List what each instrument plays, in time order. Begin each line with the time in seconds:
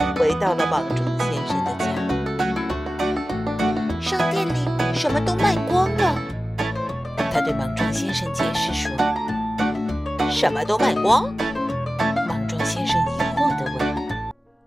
Already playing: five-string banjo F#4 A4
0.00 upright bass D2, steel-string acoustic guitar F#2, five-string banjo D4, resonator guitar played with a steel bar F#5
0.16 five-string banjo A4, resonator guitar played with a steel bar B4
0.29 upright bass E2, steel-string acoustic guitar E2, five-string banjo B3
0.46 five-string banjo E4
0.59 steel-string acoustic guitar E3 G#3 B3 E4, mandolin B3 E4 B4 G#5, five-string banjo B3
0.77 five-string banjo E4
0.89 upright bass B1, steel-string acoustic guitar B2, five-string banjo E4
1.07 five-string banjo E4
1.19 steel-string acoustic guitar E3 G#3 B3 E4, mandolin B3 E4 B4 G#5, five-string banjo B3
1.37 five-string banjo E4, resonator guitar played with a steel bar B5
1.49 upright bass F#2, steel-string acoustic guitar F#2, five-string banjo C#4, resonator guitar played with a steel bar A5
1.66 five-string banjo A3, resonator guitar played with a steel bar F#5
1.79 steel-string acoustic guitar F#3 A3 C#4 F#4, mandolin A3 F#4 C#5 F#5, five-string banjo F#4, resonator guitar played with a steel bar E5
1.96 five-string banjo A3, steel-string acoustic guitar C#4 F#4, resonator guitar played with a steel bar C#5
2.09 upright bass C#2, steel-string acoustic guitar C#3, five-string banjo F#4, resonator guitar played with a steel bar B4
2.26 five-string banjo A4, resonator guitar played with a steel bar A4
2.39 steel-string acoustic guitar F#3 A3 C#4 F#4, mandolin A3 F#4 C#5 F#5, resonator guitar played with a steel bar F#4, five-string banjo F#4
2.56 resonator guitar played with a steel bar E4, five-string banjo A4
2.69 upright bass D2, steel-string acoustic guitar D3, five-string banjo A3, resonator guitar played with a steel bar F#4
2.86 five-string banjo F#4
2.99 steel-string acoustic guitar D3 A3 D4 F#4, mandolin A3 F#4 D5 F#5, five-string banjo A3
3.16 steel-string acoustic guitar D4 F#4, five-string banjo A4
3.29 upright bass A1, steel-string acoustic guitar A2, five-string banjo F#4
3.47 five-string banjo D4
3.59 steel-string acoustic guitar D3 A3 D4 F#4, mandolin A3 F#4 D5 F#5, five-string banjo A3
3.77 five-string banjo F#4
3.89 upright bass E2, steel-string acoustic guitar E2, five-string banjo E4
4.06 five-string banjo B3
4.19 steel-string acoustic guitar E3 G#3 B3 E4, mandolin B3 E4 B4 G#5, five-string banjo E4, resonator guitar played with a steel bar E5
4.36 five-string banjo B3, resonator guitar played with a steel bar F#5
4.49 upright bass B1, steel-string acoustic guitar B2, five-string banjo E4
4.67 five-string banjo E4
4.79 steel-string acoustic guitar E3 G#3 B3 E4, mandolin B3 E4 B4 G#5, five-string banjo E4, resonator guitar played with a steel bar C#5
4.96 steel-string acoustic guitar B3 E4, five-string banjo E4, resonator guitar played with a steel bar B4
5.09 upright bass A1, steel-string acoustic guitar A2, five-string banjo C#4, resonator guitar played with a steel bar A4
5.26 five-string banjo A3
5.38 steel-string acoustic guitar E3 A3 C#4 E4, mandolin A3 E4 C#5 A5, five-string banjo E4
5.56 five-string banjo A3, steel-string acoustic guitar C#4 E4
5.69 upright bass E1, steel-string acoustic guitar E2, five-string banjo E4
5.86 five-string banjo A4
5.98 steel-string acoustic guitar E3 A3 C#4 E4, mandolin A3 E4 C#5 A5, five-string banjo E4
6.16 five-string banjo A4
6.29 upright bass A1, steel-string acoustic guitar A2
6.58 steel-string acoustic guitar E3 A3 C#4 E4, mandolin A3 E4 C#5 A5, five-string banjo A3 C#4 E4
6.75 mandolin C5
6.89 upright bass E1, steel-string acoustic guitar E2, mandolin C#5
7.05 mandolin D5
7.17 steel-string acoustic guitar E3 A3 C#4 E4, mandolin A3 E4 C#5 E5 A5, five-string banjo A3 C#4 E4
7.35 steel-string acoustic guitar C#4 E4, mandolin F5
7.48 upright bass A1, steel-string acoustic guitar A2, mandolin E5
7.78 steel-string acoustic guitar E3 A3 C#4 E4, mandolin A3 E4 C#5 A5, five-string banjo A3 C#4 E4
7.96 steel-string acoustic guitar C#4 E4, mandolin G#5
8.09 upright bass E1, steel-string acoustic guitar E2, mandolin A5
8.26 mandolin C#5
8.38 steel-string acoustic guitar E3 A3 C#4 E4, mandolin A3 E4 C#5 E5 A5, five-string banjo A3 C#4 E4
8.55 mandolin A5
8.68 upright bass D2, steel-string acoustic guitar D3, mandolin F#5
8.85 mandolin G#5
8.98 steel-string acoustic guitar D3 A3 D4 F#4, mandolin A3 F#4 D5 F#5 A5, five-string banjo A3 D4 F#4
9.16 mandolin A#5
9.28 upright bass A1, steel-string acoustic guitar A2, mandolin A5
9.58 steel-string acoustic guitar D3 A3 D4 F#4, mandolin A3 F#4 D5 F#5, five-string banjo A3 D4 F#4
9.75 steel-string acoustic guitar D4 F#4, mandolin E5
9.88 upright bass D2, steel-string acoustic guitar D3, mandolin D5
10.06 mandolin C#5
10.19 steel-string acoustic guitar D3 A3 D4 F#4, mandolin A3 F#4 B4 D5 F#5, five-string banjo A3 D4 F#4
10.36 mandolin A#4
10.49 upright bass A1, steel-string acoustic guitar A2, mandolin A4
10.65 mandolin D5
10.79 steel-string acoustic guitar D3 A3 D4 F#4, mandolin A3 F#4 D5 F#5, five-string banjo A3 D4 F#4
10.96 mandolin D#5
11.09 upright bass A1, steel-string acoustic guitar A2
11.38 steel-string acoustic guitar E3 A3 C#4 E4, mandolin A3 E4 C#5 A5, five-string banjo A3 C#4 E4
11.55 steel-string acoustic guitar C#4 E4, mandolin C5
11.69 upright bass E1, steel-string acoustic guitar E2, mandolin C#5
11.86 mandolin D5
11.99 steel-string acoustic guitar E3 A3 C#4 E4, mandolin A3 E4 C#5 E5 A5, five-string banjo A3 C#4 E4
12.16 steel-string acoustic guitar C#4 E4, mandolin F5
12.28 upright bass A1, steel-string acoustic guitar A2, mandolin E5
12.58 steel-string acoustic guitar E3 A3 C#4 E4, mandolin A3 E4 C#5 A5, five-string banjo A3 C#4 E4
12.75 steel-string acoustic guitar C#4 E4, mandolin G#5
12.89 upright bass E1, steel-string acoustic guitar E2, mandolin A5
13.06 mandolin C#5
13.19 steel-string acoustic guitar E3 A3 C#4 E4, mandolin A3 E4 C#5 E5 A5, five-string banjo A3 C#4 E4
13.36 steel-string acoustic guitar C#4 E4, mandolin A5
13.49 upright bass D2, steel-string acoustic guitar D3, mandolin F#5
13.66 mandolin G#5
13.79 steel-string acoustic guitar D3 A3 D4 F#4, mandolin A3 F#4 D5 F#5 A5, five-string banjo A3 D4 F#4
13.96 steel-string acoustic guitar D4 F#4, mandolin A#5
14.09 upright bass A1, steel-string acoustic guitar A2, mandolin A5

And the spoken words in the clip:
回到了莽撞先生的家。商店里什么都卖光了，他对莽撞先生解释说：“什么都卖光？”莽撞先生疑惑的问。